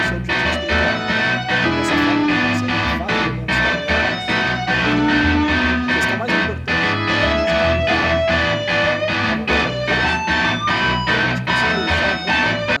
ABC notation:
X:1
M:4/4
L:1/8
Q:"Swing" 1/4=150
K:E
V:1 name="Lead electric guitar"
z2 =d2 f3 B | E =D2 B,2 z3 | z2 =d2 f3 B | =D D2 B,2 z3 |
z3 =d e3 f | e =d4 z2 B | =d f a2 =d' b2 z | z b f =d f a d B |]
V:2 name="Tonewheel organ"
z3 [A,B,DFA]3 z2 | [G,B,=DEG]3 z4 [A,B,^DFA] | z3 [A,B,DFA] z [A,B,DFB] z2 | [A,B,FA]3 z4 [G,B,=DEG] |
z2 [G,B,=DEG]3 z2 [G,B,DEG] | z6 z [A,B,DFA] | z6 z [A,B,DFA] | z2 [A,B,DFA] z4 z |]
V:3 name="Overdriven electric guitar"
z [B,,F,A,D] z [B,,F,A,D] z [B,,F,A,D] z [B,,F,A,D] | z [E,B,=DG] z [E,B,DG] z [E,B,DG] z [E,B,DG] | z [B,,F,A,D] z [B,,F,A,D] z [B,,F,A,D] z [B,,F,A,D] | z [B,,F,A,D] z [B,,F,A,D] z [B,,F,A,D] z [B,,F,A,D] |
z [E,B,=DG] z [E,B,DG] z [E,B,DG] z [E,B,DG] | z [E,B,=DG] z [E,B,DG] z [E,B,DG] z [E,B,DG] | z [B,,F,A,D] z [B,,F,A,D] z [B,,F,A,D] z [B,,F,A,D] | z [B,,F,A,D] z [B,,F,A,D] z [B,,F,A,D] z [B,,F,A,D] |]
V:4 name="Upright bass" clef=bass
B,,, B,,, D,, D,, A,,, A,,, B,,, B,,, | E,,, E,,, A,,, A,,, G,,, G,,, =D,, ^A,,, | B,,, B,,, D,, D,, A,,, A,,, B,,, B,,, | B,,, B,,, E,, E,, D,, D,, A,,, F,, |
E,,, E,,, G,,, G,,, =D,, D,, E,,, E,,, | E,,, E,,, A,,, A,,, G,,, G,,, =D,, D,, | B,,, B,,, D,, D,, A,,, A,,, B,,, B,,, | B,,, B,,, E,, E,, D,, D,, A,,, A,,, |]